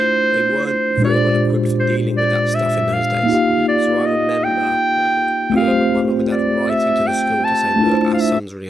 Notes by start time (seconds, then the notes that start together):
Already playing: A3 D4 E4 F4 C5
0.66 C5
0.97 A#2 G#3
1.02 D4 F4 D5
1.07 G4 B4
1.15 C5
1.80 C5
2.17 D5
2.55 E5
2.93 F5
3.23 A#3 D#4
3.29 F4 G4
3.35 F5
3.68 D5
4.06 D#5
4.44 G5
5.50 A3 C4
5.56 F4 G4 F5
5.61 A#4
5.68 C5
6.31 D5
6.69 E5
7.07 G5
7.44 A5
7.76 A3 D4
7.82 E4 F4
7.88 B4
7.94 C5
8.14 F5
8.21 E5